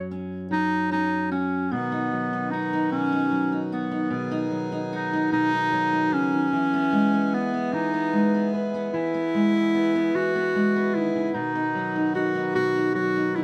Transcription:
0.00 1.71 F#2 medium
0.00 0.50 F#3 medium
0.00 1.31 F#4 medium
0.11 0.90 C#4 medium
0.51 2.11 F#3 medium
0.51 0.88 D#4 loud
0.91 1.67 C#4 medium
0.91 1.29 D#4 loud
1.31 1.73 C#4 medium
1.31 1.67 F#4 medium
1.71 2.92 B2 medium
1.71 6.48 D#3 medium
1.71 13.44 B3 medium
1.71 2.52 B3 medium
1.71 4.09 F#4 medium
1.92 2.33 D#4 medium
2.12 3.30 F#3 medium
2.33 2.73 D#4 medium
2.51 2.91 D#4 medium
2.51 3.71 F#4 medium
2.73 3.11 D#4 medium
2.91 4.09 B2 medium
2.91 3.68 C#4 loud
3.12 3.51 D#4 medium
3.31 4.49 F#3 medium
3.52 3.90 D#4 medium
3.72 4.48 B3 medium
3.72 4.07 F#4 medium
3.91 4.07 D#4 medium
4.10 5.31 B2 medium
4.10 11.29 G#4 medium
4.31 4.71 D#4 medium
4.51 5.71 F#3 medium
4.72 5.12 D#4 medium
4.93 5.30 D#4 medium
4.93 6.48 F#4 medium
5.13 5.52 D#4 medium
5.32 6.12 B2 medium
5.32 6.15 D#4 loud
5.53 5.92 D#4 medium
5.72 6.53 F#3 medium
5.93 6.48 D#4 medium
6.12 6.32 C#3 medium
6.12 7.35 C#4 loud
6.33 6.52 D#3 medium
6.53 11.30 E3 medium
6.53 7.73 E3 medium
6.74 7.13 B3 medium
6.93 8.12 G#3 medium
7.14 7.53 B3 medium
7.33 7.75 B3 medium
7.33 8.53 B4 medium
7.54 7.93 B3 medium
7.73 8.89 E3 medium
7.73 8.53 D#4 loud
7.94 8.34 B3 medium
8.13 8.89 G#3 medium
8.34 8.74 B3 medium
8.54 11.18 B4 medium
8.74 9.14 B3 medium
8.94 10.14 E3 medium
8.94 10.17 E4 loud
9.14 9.55 B3 medium
9.35 10.54 G#3 medium
9.55 9.74 B3 medium
9.75 9.95 B3 medium
9.95 10.35 B3 medium
10.15 10.94 E3 medium
10.15 10.96 F#4 loud
10.36 10.76 B3 medium
10.55 11.30 G#3 medium
10.76 11.55 B3 medium
10.95 11.14 D#3 medium
10.95 11.36 E4 medium
11.15 11.34 C#3 medium
11.34 12.55 B2 medium
11.34 13.44 D#3 medium
11.34 12.14 D#4 medium
11.34 13.44 F#4 medium
11.55 11.95 D#4 medium
11.75 12.94 F#3 medium
11.96 12.14 D#4 medium
12.15 12.35 D#4 medium
12.15 12.52 F#4 medium
12.35 12.75 D#4 medium
12.55 13.44 B2 medium
12.55 12.92 F#4 loud
12.76 13.15 D#4 medium
12.95 13.44 F#3 medium
12.95 13.37 F#4 loud
13.16 13.34 D#4 medium
13.35 13.44 D#4 medium
13.35 13.44 E4 medium

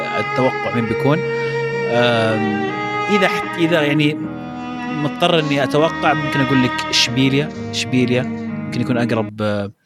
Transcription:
0.00 1.21 C#2 soft
0.00 0.22 C#3 soft
0.00 0.72 A#3 soft
0.00 0.47 E4 soft
0.00 0.81 G#4 medium
0.24 0.97 C#3 soft
0.48 1.25 E4 soft
0.74 2.19 A#3 soft
0.84 2.29 A#4 medium
0.98 1.25 C#3 soft
1.22 2.72 C#2 soft
1.46 2.72 C#3 soft
1.71 2.43 G3 soft
1.95 3.42 D#4 soft
2.20 2.72 A#3 soft
2.31 2.70 G4 medium
2.44 2.71 G3 soft
2.67 4.26 B1 soft
2.67 3.45 G#4 medium
2.93 4.26 B2 soft
3.19 3.96 G#3 soft
3.44 4.26 D#4 soft
3.44 3.83 D#4 medium
3.70 4.26 B3 soft
3.98 4.74 G#3 soft
4.23 5.83 E2 soft
4.23 5.41 B3 medium
4.49 5.52 E3 soft
4.76 5.25 G#3 soft
5.02 6.60 C#4 soft
5.27 5.82 G#3 soft
5.40 5.80 C#4 medium
5.53 5.83 E3 soft
5.78 7.58 D#2 soft
5.78 7.08 D#4 medium
6.05 7.58 A#2 soft
6.33 7.22 G3 soft
6.61 7.58 C#4 soft
6.92 7.58 A#3 soft
7.07 7.53 A#3 medium
7.23 7.59 G3 soft
7.53 9.29 G#2 soft
7.53 8.50 A#3 medium
7.87 8.49 D#3 soft
8.18 9.11 G#3 soft
8.48 9.29 D#3 soft
8.48 9.29 G#3 soft
8.81 9.29 B3 soft
9.12 9.29 G#3 soft

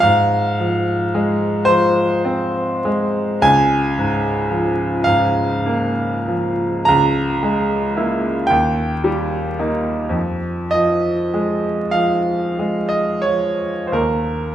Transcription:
0.00 3.40 G#2 medium
0.00 1.66 F5 loud
0.60 1.47 F3 soft
1.15 2.02 G#3 soft
1.65 2.61 F3 soft
1.65 3.44 C5 medium
2.25 3.23 C4 soft
2.85 3.45 G#3 soft
3.42 6.82 C#2 medium
3.42 5.05 G#5 loud
3.98 4.84 G#2 soft
4.50 5.41 F3 soft
5.04 6.03 G#2 soft
5.04 6.86 F5 medium
5.66 6.65 A#3 soft
6.28 6.88 F3 soft
6.85 8.45 C#2 medium
6.85 8.47 A#5 medium
7.43 8.27 G#3 soft
7.96 8.45 A#3 soft
7.96 8.45 E4 soft
8.47 10.12 D#2 medium
8.47 10.14 G5 medium
9.04 9.93 G3 soft
9.59 10.11 A#3 soft
9.59 10.11 D#4 soft
10.09 13.90 F2 soft
10.71 11.69 F3 soft
10.71 11.93 D#5 medium
11.34 12.33 G#3 soft
11.91 13.00 F3 soft
11.91 12.92 F5 medium
12.59 13.69 G#3 soft
12.89 13.25 D#5 medium
13.22 13.96 F3 soft
13.22 13.84 C#5 medium
13.87 13.97 C5 soft
13.92 14.54 D#2 soft
13.92 14.54 A#4 medium

